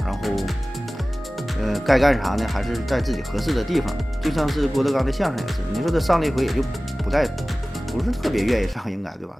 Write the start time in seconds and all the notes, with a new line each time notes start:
Already playing: F1 D#3 F3 C4 F5
0.00 C4 D#4 F4 G#4 G#5, low conga, shaker
0.13 closed hi-hat, muted conga
0.24 C4 D#4 F4 C5 F5, cross-stick, clap, high conga, low conga, shaker
0.38 C4 D#4 F4 C5, closed hi-hat, shaker
0.49 A#1 C4 D#4 F4 A#4 G#5, kick, cross-stick, clap, muted conga, shaker
0.63 F4, closed hi-hat
0.74 F4, mid tom, high conga, low conga, shaker
0.88 C4 D#4 F4 G#4, cross-stick, closed hi-hat, shaker
0.99 G#3 F4 D#5, kick, cross-stick, muted conga, shaker
1.13 closed hi-hat
1.24 C5, shaker
1.38 C4 D#4 F4 G4, cross-stick, closed hi-hat, mid tom, muted conga, shaker
1.50 C4, kick, clap, shaker
1.63 F4, cross-stick
1.74 C4 D#4 F4 G#4, muted conga, low conga, shaker
1.88 G#4, kick, cross-stick, closed hi-hat, high conga, shaker
1.99 F1 C4 D#4 F4 G#4 D#5 F5, kick, mid tom, low conga, shaker
2.13 closed hi-hat, muted conga
2.24 C2, cross-stick, high conga, low conga, shaker
2.38 C4 D#4 F4 G#4 F5, closed hi-hat, shaker
2.49 F5, kick, cross-stick, clap, muted conga, shaker
2.63 C4 D#4 F4 G#4, closed hi-hat, mid tom, high conga
2.74 D#5, high conga, low conga, shaker
2.88 cross-stick, closed hi-hat, shaker
2.99 F1 C4 D#4 F4 G#4 D#5, kick, muted conga, shaker
3.13 cross-stick, closed hi-hat
3.25 F5, shaker
3.38 C4 D#4 F4 G4 C5, cross-stick, closed hi-hat, mid tom, muted conga, shaker
3.50 F1, kick, clap, shaker
3.74 C4 D#4 F4 G#4, cross-stick, muted conga, low conga, shaker
3.88 D#5, closed hi-hat, high conga, shaker
3.99 C4 D#4 F4 G#4, kick, cross-stick, high conga, low conga, shaker
4.13 closed hi-hat, muted conga
4.24 G#4, clap, high conga, low conga, shaker
4.38 C4 D#4 F4 G#4, cross-stick, closed hi-hat, shaker
4.49 A#1, kick, clap, muted conga, shaker
4.63 C4 D#4 F4 G#4 C5, cross-stick, closed hi-hat
4.74 A#4, mid tom, high conga, low conga, shaker
4.88 cross-stick, closed hi-hat, shaker
4.99 C4 D#4 F4 G#4 D#5, kick, muted conga, shaker
5.13 closed hi-hat
5.24 C5, cross-stick, shaker
5.38 C4 D#4 F4 G4, closed hi-hat, mid tom, muted conga, shaker
5.49 C4, kick, cross-stick, clap, shaker
5.63 F4
5.75 C4 D#4 F4 G#4, muted conga, low conga, shaker
5.88 G#4, kick, cross-stick, closed hi-hat, high conga, shaker
5.99 F1 C4 D#4 F4 G#4 D#5 F5, kick, mid tom, low conga, shaker
6.13 D#5, cross-stick, closed hi-hat, muted conga
6.24 C2 F5, high conga, low conga, shaker
6.38 C4 D#4 F4 G#4, cross-stick, closed hi-hat, shaker
6.49 D#5 F5, kick, clap, shaker
6.63 C4 D#4 F4 G#4, closed hi-hat, mid tom, high conga
6.74 F5, cross-stick, high conga, low conga, shaker
6.88 closed hi-hat, shaker
6.99 F1 C4 D#4 F4 G#4 D#5, kick, cross-stick, muted conga, shaker
7.13 closed hi-hat
7.25 shaker
7.38 C4 D#4 F4 G4 C5, cross-stick, closed hi-hat, mid tom, muted conga, shaker
7.49 F1, kick, clap, shaker
7.63 cross-stick, closed hi-hat
7.74 C4 D#4 F4 G#4, muted conga, low conga, shaker
7.88 D#5, cross-stick, closed hi-hat, high conga, shaker
8.00 C4 D#4 F4 G#4, kick, high conga, low conga, shaker
8.13 closed hi-hat, muted conga
8.24 F1 C4 D#4 F4 G#4 C5, cross-stick, clap, high conga, low conga, shaker
8.38 C4 D#4 F4 C5, closed hi-hat, shaker
8.50 C4 D#4, kick, cross-stick, clap, shaker
8.63 C5, closed hi-hat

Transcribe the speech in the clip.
然后，呃，该干啥呢？还是在自己合适的地方。就像是郭德纲的相声也是，你说他上了一回也就不再不不是特别愿意上，应该对吧？